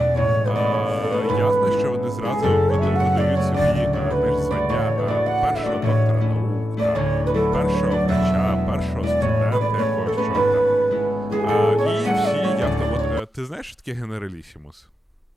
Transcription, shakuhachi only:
0, 0, Header, 1, 2, 480
1, 0, Start_track
1, 0, Tempo, 377358
1, 215, Time_signature, 6, 3, 24, 8
1, 16785, End_track
2, 0, Start_track
2, 0, Title_t, "Shakuhachi"
2, 0, Program_c, 0, 77
2, 0, Note_on_c, 0, 74, 87
2, 189, Note_on_c, 0, 73, 98
2, 208, Note_off_c, 0, 74, 0
2, 580, Note_on_c, 0, 71, 68
2, 599, Note_off_c, 0, 73, 0
2, 684, Note_off_c, 0, 71, 0
2, 692, Note_on_c, 0, 74, 88
2, 919, Note_on_c, 0, 73, 82
2, 938, Note_off_c, 0, 74, 0
2, 1286, Note_on_c, 0, 69, 73
2, 1293, Note_off_c, 0, 73, 0
2, 1379, Note_off_c, 0, 69, 0
2, 1387, Note_on_c, 0, 71, 82
2, 1537, Note_off_c, 0, 71, 0
2, 1556, Note_on_c, 0, 69, 71
2, 1630, Note_on_c, 0, 71, 107
2, 1649, Note_off_c, 0, 69, 0
2, 2626, Note_off_c, 0, 71, 0
2, 2826, Note_on_c, 0, 68, 90
2, 3059, Note_on_c, 0, 69, 105
2, 3078, Note_off_c, 0, 68, 0
2, 3431, Note_on_c, 0, 73, 74
2, 3450, Note_off_c, 0, 69, 0
2, 3549, Note_on_c, 0, 76, 99
2, 3568, Note_off_c, 0, 73, 0
2, 3763, Note_on_c, 0, 78, 103
2, 3782, Note_off_c, 0, 76, 0
2, 4044, Note_on_c, 0, 74, 96
2, 4063, Note_off_c, 0, 78, 0
2, 4269, Note_on_c, 0, 73, 86
2, 4288, Note_off_c, 0, 74, 0
2, 4505, Note_off_c, 0, 73, 0
2, 4512, Note_on_c, 0, 74, 110
2, 4758, Note_off_c, 0, 74, 0
2, 4766, Note_on_c, 0, 74, 81
2, 5002, Note_on_c, 0, 73, 85
2, 5021, Note_off_c, 0, 74, 0
2, 5243, Note_on_c, 0, 71, 83
2, 5262, Note_off_c, 0, 73, 0
2, 5744, Note_on_c, 0, 74, 84
2, 5763, Note_off_c, 0, 71, 0
2, 5970, Note_off_c, 0, 74, 0
2, 5978, Note_on_c, 0, 73, 93
2, 6334, Note_on_c, 0, 71, 60
2, 6353, Note_off_c, 0, 73, 0
2, 6461, Note_on_c, 0, 74, 94
2, 6480, Note_off_c, 0, 71, 0
2, 6697, Note_on_c, 0, 78, 104
2, 6716, Note_off_c, 0, 74, 0
2, 7065, Note_on_c, 0, 76, 80
2, 7084, Note_off_c, 0, 78, 0
2, 7168, Note_on_c, 0, 74, 75
2, 7187, Note_off_c, 0, 76, 0
2, 7402, Note_off_c, 0, 74, 0
2, 7422, Note_on_c, 0, 73, 92
2, 7992, Note_off_c, 0, 73, 0
2, 8645, Note_on_c, 0, 74, 92
2, 8856, Note_on_c, 0, 73, 100
2, 8875, Note_off_c, 0, 74, 0
2, 9229, Note_off_c, 0, 73, 0
2, 9236, Note_on_c, 0, 71, 66
2, 9286, Note_off_c, 0, 71, 0
2, 9346, Note_on_c, 0, 69, 81
2, 9575, Note_on_c, 0, 71, 84
2, 9594, Note_off_c, 0, 69, 0
2, 9851, Note_on_c, 0, 73, 88
2, 9870, Note_off_c, 0, 71, 0
2, 10072, Note_on_c, 0, 74, 97
2, 10091, Note_off_c, 0, 73, 0
2, 10279, Note_off_c, 0, 74, 0
2, 10287, Note_on_c, 0, 76, 100
2, 11225, Note_off_c, 0, 76, 0
2, 11509, Note_on_c, 0, 74, 91
2, 11716, Note_on_c, 0, 73, 101
2, 11735, Note_off_c, 0, 74, 0
2, 12105, Note_off_c, 0, 73, 0
2, 12114, Note_on_c, 0, 71, 69
2, 12214, Note_off_c, 0, 71, 0
2, 12222, Note_on_c, 0, 74, 88
2, 12298, Note_off_c, 0, 74, 0
2, 12426, Note_on_c, 0, 73, 87
2, 12805, Note_on_c, 0, 69, 74
2, 12824, Note_off_c, 0, 73, 0
2, 12911, Note_off_c, 0, 69, 0
2, 12918, Note_on_c, 0, 71, 82
2, 12995, Note_off_c, 0, 71, 0
2, 13155, Note_on_c, 0, 71, 103
2, 14100, Note_off_c, 0, 71, 0
2, 14377, Note_on_c, 0, 68, 78
2, 14516, Note_on_c, 0, 67, 75
2, 14535, Note_off_c, 0, 68, 0
2, 14591, Note_on_c, 0, 69, 103
2, 14610, Note_off_c, 0, 67, 0
2, 14973, Note_off_c, 0, 69, 0
2, 14980, Note_on_c, 0, 73, 88
2, 15088, Note_on_c, 0, 76, 93
2, 15107, Note_off_c, 0, 73, 0
2, 15313, Note_off_c, 0, 76, 0
2, 15321, Note_on_c, 0, 78, 99
2, 15588, Note_on_c, 0, 74, 107
2, 15607, Note_off_c, 0, 78, 0
2, 15818, Note_on_c, 0, 73, 98
2, 15837, Note_off_c, 0, 74, 0
2, 15991, Note_off_c, 0, 73, 0
2, 15991, Note_on_c, 0, 73, 83
2, 16026, Note_on_c, 0, 74, 105
2, 16046, Note_off_c, 0, 73, 0
2, 16296, Note_off_c, 0, 74, 0
2, 16303, Note_on_c, 0, 74, 85
2, 16548, Note_on_c, 0, 73, 100
2, 16567, Note_off_c, 0, 74, 0
2, 16785, Note_off_c, 0, 73, 0
2, 16785, End_track
0, 0, End_of_file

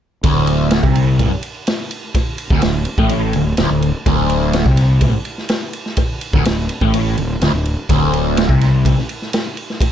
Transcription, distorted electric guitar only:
0, 0, Header, 1, 2, 480
1, 0, Start_track
1, 0, Tempo, 478469
1, 233, Time_signature, 4, 2, 24, 8
1, 9946, End_track
2, 0, Start_track
2, 0, Title_t, "Distorted electric guitar"
2, 0, Program_c, 0, 30
2, 240, Note_on_c, 0, 38, 94
2, 829, Note_off_c, 0, 38, 0
2, 840, Note_on_c, 0, 48, 97
2, 1309, Note_off_c, 0, 48, 0
2, 2522, Note_on_c, 0, 38, 97
2, 2627, Note_off_c, 0, 38, 0
2, 2640, Note_on_c, 0, 38, 76
2, 2828, Note_off_c, 0, 38, 0
2, 2997, Note_on_c, 0, 45, 104
2, 3348, Note_off_c, 0, 45, 0
2, 3368, Note_on_c, 0, 38, 67
2, 3552, Note_off_c, 0, 38, 0
2, 3604, Note_on_c, 0, 38, 96
2, 3707, Note_off_c, 0, 38, 0
2, 3719, Note_on_c, 0, 38, 72
2, 3908, Note_off_c, 0, 38, 0
2, 4082, Note_on_c, 0, 38, 97
2, 4670, Note_off_c, 0, 38, 0
2, 4678, Note_on_c, 0, 48, 97
2, 5148, Note_off_c, 0, 48, 0
2, 6367, Note_on_c, 0, 38, 102
2, 6472, Note_off_c, 0, 38, 0
2, 6485, Note_on_c, 0, 38, 73
2, 6671, Note_off_c, 0, 38, 0
2, 6838, Note_on_c, 0, 45, 96
2, 7188, Note_off_c, 0, 45, 0
2, 7203, Note_on_c, 0, 38, 68
2, 7390, Note_off_c, 0, 38, 0
2, 7442, Note_on_c, 0, 38, 96
2, 7550, Note_off_c, 0, 38, 0
2, 7561, Note_on_c, 0, 38, 75
2, 7749, Note_off_c, 0, 38, 0
2, 7923, Note_on_c, 0, 38, 94
2, 8511, Note_off_c, 0, 38, 0
2, 8518, Note_on_c, 0, 48, 93
2, 8989, Note_off_c, 0, 48, 0
2, 9946, End_track
0, 0, End_of_file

